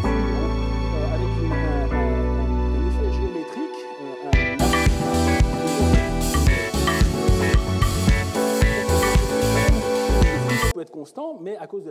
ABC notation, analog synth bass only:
X:1
M:4/4
L:1/16
Q:1/4=112
K:Edor
V:1 name="Analog synth bass" clef=bass
A,,,12- A,,,2 B,,,2- | B,,,8 z8 | E,, z B,,, D,, D,, z E,,2 E,,, z2 E,,2 E,,,2 D,, | F,, z C,, E,, E,, z F,,2 z F,, F,,, F,,3 z2 |
A,,, z E,, G,,, G,,, z A,,,2 A,, z2 A,,,2 B,,2 A,,, |]